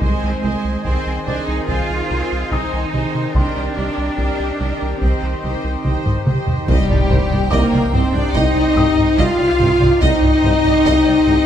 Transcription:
Already playing: C5 C6
0.01 C2 D#3 G#3 C4 G#4 C5 D#5 G#5, taiko
0.23 C2
0.43 C2 C5 D#5 G#5
0.65 C2
0.84 C2 C4 C5 D#5 G#5, taiko
1.07 C2
1.26 C2 D4 C5 D#5 G#5
1.47 C2 D#4
1.67 C2 F4 C5 D#5 G#5, taiko
1.90 C2
2.09 C2 C5 D#5 G#5
2.32 C2
2.50 C2 D#4 C5 D#5 G#5 D#6, taiko
2.73 C2
2.92 C2 C3 C5 D#5 G#5
3.15 C3
3.34 C2 D4 G4 A#4 D#5 G5 C6, taiko
3.56 C2
3.75 C2 G4 A#4 D#5 G5
3.98 C2
4.17 C2 G4 A#4 D#5 G5, taiko
4.40 C2
4.59 C2 G4 A#4 D#5 G5
4.82 C2
5.00 C2 D#3 C4 D#4 G4 C5 D#5 G5, taiko
5.23 C2
5.42 C2 G4 C5 D#5 G5
5.64 C2
5.83 C2 G4 C5 D#5 G5, taiko mid
6.06 C2, taiko low-mid
6.26 C2 C3 G4 C5 D#5 G5, taiko mid
6.47 C3, taiko low
6.67 C2 C3 G3 D#4 G4 C5 D#5 G5, taiko, impact
6.88 C2 D5, taiko low-mid
7.10 C2 C5, taiko low-mid
7.31 C2 D5, taiko low-mid
7.51 C2 A#3 A#4 D#5 D6, taiko
7.72 C2 D5
7.92 C2 C4 C5, taiko low-mid
8.13 C2 D4 D5, taiko low-mid
8.34 C2 D#4 D#5, taiko
8.54 C2 D5
8.76 C2 C5 D#6, taiko low-mid
8.96 C2, taiko low-mid
9.17 C2 F4 D#5 F5, taiko
9.38 C2 D5
9.59 C2 C3 C5, taiko low-mid
9.80 C2 C3 D5, taiko low-mid
10.01 C2 C3 C4 D#4 G4 C5 D#5 G5, taiko
10.22 C2 D5, taiko low-mid
10.43 C2 C5, taiko low-mid
10.64 C2 D5, taiko low-mid
10.85 C2 D#5, taiko
11.06 C2 D5
11.27 C2 C5, taiko low-mid

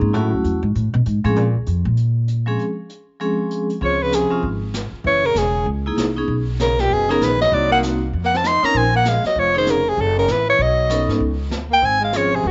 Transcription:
Already playing: A#3 C4 C#4 D#4 G#4
0.01 G#2
0.13 A2 F#3 A3 C#4 E4 F#4, closed hi-hat
0.32 C#2
0.44 E2, closed hi-hat
0.63 G#2
0.75 A2, closed hi-hat
0.94 B2
1.06 G#2, closed hi-hat
1.24 A2 F3 G#3 C4 C#4 G#4, closed hi-hat
1.36 A#2, closed hi-hat
1.55 C#2
1.66 F2, closed hi-hat
1.85 A#2
1.97 closed hi-hat
2.28 closed hi-hat
2.46 F3 G#3 C4 C#4 G#4
2.59 closed hi-hat
2.89 closed hi-hat
3.20 F3 G#3 C4 C#4 G#4, closed hi-hat
3.51 closed hi-hat
3.70 closed hi-hat
3.81 C#2 F3 C4 C#4 G#4 C#5, brush sweep, kick
4.00 C#3 B4
4.12 C3 G#4, snare, hi-hat pedal
4.31 F3 C4 C#4 F4, muted upright bass stroke
4.43 G#1, brush sweep, kick
4.74 snare, hi-hat pedal
4.92 muted upright bass stroke
5.04 F#1 E3 C#5, brush sweep, kick
5.24 C#3 A#4
5.35 E1 C#3 G#4, snare, hi-hat pedal
5.66 C#2, brush sweep, kick
5.86 A#3 D#4 E4 G#4
5.96 C2, snare, hi-hat pedal
6.17 B3 C#4 D#4 G#4
6.28 B1, brush sweep, kick
6.60 C#3 A#4, snare, hi-hat pedal
6.79 A#2 G4, snare
6.90 F#1 B2 G#4, brush sweep, kick
7.09 C#3 B3 C#4 D#4 G#4 A#4, snare
7.20 A#1 D#3 B4, snare, hi-hat pedal
7.40 F#3 D#5, snare
7.52 C2 F#3 A#3 C4 D#4 F#4 D5, brush sweep, kick
7.71 A#3 F#5
7.83 snare, hi-hat pedal
8.13 F2, brush sweep, kick
8.24 A#3 F#5, snare
8.34 C4 A5, snare
8.44 D#4 C6, snare, hi-hat pedal
8.62 C4 C#4 D#4 A#4 A#5, muted upright bass stroke, snare
8.74 A#1 C4 G#5, brush sweep, kick
8.95 A#3 F#5
9.05 G#3 F5, snare, hi-hat pedal
9.24 F#3 D#5, muted upright bass stroke, snare
9.36 F1 F3 C#5, brush sweep, kick
9.54 D#3 C4 C#4 D#4 G#4 C5
9.66 C#3 A#4, snare, hi-hat pedal
9.87 C3 G#4
9.97 F#1 C#3 A4, brush sweep, kick
10.18 C#3 A#4
10.27 A1 E3 B4, snare, hi-hat pedal
10.48 E3 C#5
10.59 B1 F#3 D#5, brush sweep, kick
10.90 B3 C#4 D#4 A4, snare, hi-hat pedal
11.08 G#2, snare
11.20 C#2, brush sweep, kick
11.50 D2, snare, hi-hat pedal
11.70 A#3 G5
11.82 G#1 C4 G#5, brush sweep, kick
12.00 G#3
12.04 F5
12.13 F3 C4 C#4 G#4 C#5, snare, hi-hat pedal
12.32 C3 G#4
12.43 F1 B2, brush sweep, kick

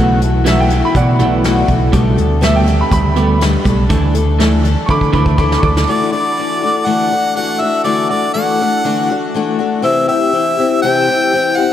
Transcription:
Already playing: B1 B2 E3 F#3 A3
0.00 E4 F#4
0.21 B2 E3 A3 E4 F#4, closed hi-hat
0.44 B2 E3 F#3 A3 E4 F#4 E5, snare, closed hi-hat
0.60 G5
0.70 B2 E3 A3 E4 F#4, closed hi-hat
0.85 B5
0.95 B2 E3 F#3 A3 E4 F#4 D5 F#5, kick, closed hi-hat
1.19 B1 B2 E3 A3 E4 F#4, closed hi-hat
1.44 B2 F#3 A3 E4 F#4, snare, closed hi-hat
1.68 B1 B2 E3 A3 E4 F#4, kick, closed hi-hat
1.92 B1 B2 G3 A3 D4 A4, kick, closed hi-hat
2.18 D2 B2 G3 A3 D4 A4, closed hi-hat
2.41 B2 G3 A3 D4 A4 E5, snare, closed hi-hat
2.56 G5
2.67 B2 G3 A3 D4 A4, closed hi-hat
2.81 B5
2.91 D2 B2 G3 A3 D4 A4 B5, kick, closed hi-hat
3.16 B2 G3 A3 D4 A4, closed hi-hat
3.41 B2 G3 A3 D4 A4, snare, closed hi-hat
3.65 B1 B2 G3 D4 A4, kick, closed hi-hat
3.70 A3
3.89 D2 D3 E3 A3 D4 A4, kick, closed hi-hat
4.14 D3 E3 A3 D4 A4, closed hi-hat
4.39 D3 E3 A3 D4 A4, snare, closed hi-hat
4.63 D3 E3 A3 D4 A4, closed hi-hat
4.86 D3 E3 A3 C#6, kick
4.90 D4 A4 B5 D6
5.01 kick
5.13 D2 D3 E3 A3 D4 A4 B5 D6, kick
5.26 kick
5.38 D3 E3 A3 D4 A4 B5 D6, kick
5.52 snare
5.59 D3 A4 C#6
5.63 D2 E3 A3 D4 D6, kick
5.77 snare
5.87 D3 E3 A3 D4 F#4 D5
6.11 A3 D4 F#4 D5
6.37 E3 A3 D4 F#4
6.62 A3 D4 F#4
6.86 D3 E3 A3 D4 F#4 F#5
7.11 A3 D4 F#4
7.35 E3 A3 D4 F#4 F#5
7.60 A3 D4 F#4 E5
7.84 D3 E3 A3 D4 F#4 D5
8.09 A3 D4 F#4 D5
8.34 E3 A3 D4 F#4 F#5
8.60 A3 D4 F#4
8.84 D3 E3 A3 D4 F#4
9.10 A3 D4 F#4
9.34 E3 A3 D4 F#4
9.59 A3 D4 F#4
9.82 C3 E3 C4 E4 G4 E5
10.08 C4 E4 G4 E5
10.32 E3 C4 E4 G4
10.57 C4 E4 G4
10.82 C3 E3 C4 E4 G4 G5
11.08 C4 E4 G4
11.33 E3 C4 E4 G4
11.56 C4 E4 G4 F#5

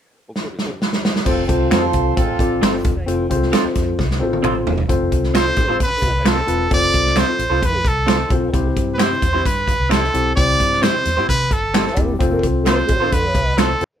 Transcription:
0.36 snare
0.59 snare
0.82 snare
0.93 snare
1.05 snare
1.16 snare
1.24 F1 C4 F4 A4 C5, kick, crash
1.47 C2 C4 F4 A4 C5, kick, closed hi-hat
1.70 F2 C4 F4 A4 C5, finger snap, snare, closed hi-hat
1.93 C2, kick, closed hi-hat
2.16 A1 C4 F4 A4, kick, closed hi-hat
2.39 A1 C4 F4 A4 D5, kick, closed hi-hat
2.62 G1 C4 F4 A4 C5, finger snap, snare, closed hi-hat
2.84 E1, kick, closed hi-hat
3.06 F1 C4 F4 A4 C5, closed hi-hat
3.30 C2 C4 F4 G#4 C5, kick, closed hi-hat
3.36 A4
3.43 snare
3.52 C4 F4 A4 C5, finger snap, snare, closed hi-hat
3.65 muted fingered electric bass stroke
3.75 F2, kick, snare, closed hi-hat
3.99 C2, kick, snare
4.11 snare
4.20 A1 C4 F4 A4 C5
4.33 high tom
4.43 A1 C4 F4 A4 C5, finger snap, mid tom
4.67 E1, floor tom
4.78 floor tom
4.89 F1 C4 F4 A4 C5, kick, closed hi-hat
5.12 C2, kick, closed hi-hat
5.24 snare
5.34 C4 F4 A4 C5, finger snap, snare, closed hi-hat
5.56 A1, kick, snare, closed hi-hat
5.68 C4 F4 A4 C5
5.80 B4, kick, closed hi-hat
5.91 muted fingered electric bass stroke
6.02 C2, kick, closed hi-hat
6.25 C4 F4 A4 C5, finger snap, snare, closed hi-hat
6.47 E1 C4 F4 A4 B4, closed hi-hat
6.71 F1 C4 F4 A4 C5 D5, kick, closed hi-hat
6.94 C2, kick, closed hi-hat
7.06 snare
7.16 C4 F4 A4 C5, finger snap, snare, closed hi-hat
7.39 A1, closed hi-hat
7.50 C2 C4 F4 A4 C5
7.63 F2 B4, kick, closed hi-hat
7.85 C2 A4, kick, closed hi-hat
8.06 C4 F4 A4 C5, finger snap, snare, closed hi-hat
8.30 B1 C4 F4 A4 C5, kick, closed hi-hat
8.53 C2 C3 C4 E4 G4 C5, kick, closed hi-hat
8.76 G2, kick, closed hi-hat
8.94 B4
8.98 C4 E4 G4 C5, finger snap, snare, closed hi-hat
9.22 E2, kick, closed hi-hat
9.33 C4 E4 G4 C5
9.45 G2 B4, kick, closed hi-hat
9.68 kick, closed hi-hat
9.80 C2
9.89 C4 E4 G4 A4 C5, finger snap, snare, closed hi-hat
10.04 snare
10.13 B1 C4 E4 G4 C5, closed hi-hat
10.36 C2 C3 C4 E4 G4 C5 D5, kick, closed hi-hat
10.60 G2, kick, closed hi-hat
10.73 snare
10.82 C4 E4 G4 C5, finger snap, snare, closed hi-hat
11.05 E2, snare, closed hi-hat
11.17 G2 C4 E4 G4 C5
11.29 C3 B4, kick, closed hi-hat
11.51 G1 A4, kick, closed hi-hat
11.74 C4 E4 G4 C5, finger snap, snare, closed hi-hat
11.87 snare
11.96 E1 C4 E4 G4 D5, kick, closed hi-hat
12.19 F1 C4 F4 A4 C5, kick, closed hi-hat
12.43 C2, kick, closed hi-hat
12.66 C4 F4 A4 C5, finger snap, snare, closed hi-hat
12.88 A1, kick, closed hi-hat
13.00 C4 F4 A4 C5
13.12 F2 B4, kick, closed hi-hat
13.35 C2, kick, closed hi-hat
13.57 C4 F4 A4 C5, finger snap, snare, closed hi-hat
13.81 E1 C4, open hi-hat

